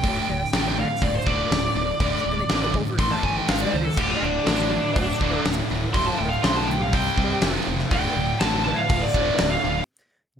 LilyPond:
<<
  \new Staff \with { instrumentName = "Lead electric guitar" } { \time 4/4 \key d \minor \tempo 4 = 122 g''4. f''8 d''16 c''16 d''4.~ | d''4. r8 c'''16 a''16 gis''16 g''16 f''16 d''16 c''16 a'16 | g'16 f'16 d'8 d'2 r4 | c'''16 a''16 g''16 f''16 c'''16 a''16 g''16 f''16 g''4 r4 |
g''4 a''8 a''16 f''8 d''4 f''8. | }
  \new Staff \with { instrumentName = "Distorted electric guitar" } { \clef bass \time 4/4 \key d \minor <d, a, d>8 <d, a,>8 <d, a, d>8 <d, a,>8 <d, a,>8 <d, a, d>8 <d, a,>8 <d, a,>8 | <d, a, d>8 <d, a,>8 <d, a, d>8 <d, a,>8 <a, e a>8 <a, e a>8 <gis, dis gis>8 <gis, dis>8 | <d, a, d>8 <d, a,>8 <d, a, d>8 <d, a,>8 <d, a,>8 <d, a, d>8 <d, a,>8 <d, a,>8 | <d, a, d>8 <d, a,>8 <d, a, d>8 <d, a,>8 <c g c'>8 <c g c'>8 <f, c f>8 <f, c>8 |
<d, a, d>8 <d, a,>8 <d, a, d>8 <d, a,>8 <d, a,>8 <d, a, d>8 <d, a,>8 <d, a,>8 | }
  \new Staff \with { instrumentName = "Distorted electric guitar" } { \clef bass \time 4/4 \key d \minor <d, a, d>8 <d, a,>8 <d, a, d>8 <d, a,>8 <d, a,>8 <d, a, d>8 <d, a,>8 <d, a,>8 | <d, a, d>8 <d, a,>8 <d, a, d>8 <d, a,>8 <a, e a>8 <a, e a>8 <gis, dis gis>8 <gis, dis>8 | <d, a, d>8 <d, a,>8 <d, a, d>8 <d, a,>8 <d, a,>8 <d, a, d>8 <d, a,>8 <d, a,>8 | <d, a, d>8 <d, a,>8 <d, a, d>8 <d, a,>8 <c g c'>8 <c g c'>8 <f, c f>8 <f, c>8 |
<d, a, d>8 <d, a,>8 <d, a, d>8 <d, a,>8 <d, a,>8 <d, a, d>8 <d, a,>8 <d, a,>8 | }
  \new Staff \with { instrumentName = "Distorted electric guitar" } { \clef bass \time 4/4 \key d \minor r1 | r1 | <d, a, d>4 <d, a, d>8 <d, a, d>8 <d, a, d>4 <d, a, d>8 <d, a, d>8 | <d, a, d>4 <d, a, d>8 <d, a, d>8 <c g c'>4 <f, c f>8 <f, c f>8 |
<d, a, d>4 <d, a, d>8 <d, a, d>8 <d, a, d>4 <d, a, d>8 <d, a, d>8 | }
  \new Staff \with { instrumentName = "Fingered electric bass" } { \clef bass \time 4/4 \key d \minor d,,8 d,,8 a,,4 d,,8 d,,8 d,,8 d,,8 | d,,8 d,,8 a,,4 a,,8 g,,8 gis,,8 cis,8 | d,,8 d,,8 a,,4 d,,8 d,,8 d,,8 d,,8 | d,,8 d,,8 b,,4 c,8 c,8 f,,8 f,,8 |
d,,8 d,,8 a,,4 d,,8 d,,8 d,,8 d,,8 | }
  \new DrumStaff \with { instrumentName = "Drums" } \drummode { \time 4/4 <hho bd>4 <hho sn>4 <hho bd>8 bd8 <hho sn>4 | <hho bd>4 <hho sn>8 bd8 <hho bd>8 bd8 <hho sn>4 | <cymc bd>4 <hho sn>4 <hho bd>8 bd8 <hho sn>4 | <hho bd>4 <hho sn>4 <hho bd>8 bd8 <hho sn>8. sn16 |
<hho bd>4 <hho sn>4 <hho bd>8 bd8 <hho sn>4 | }
>>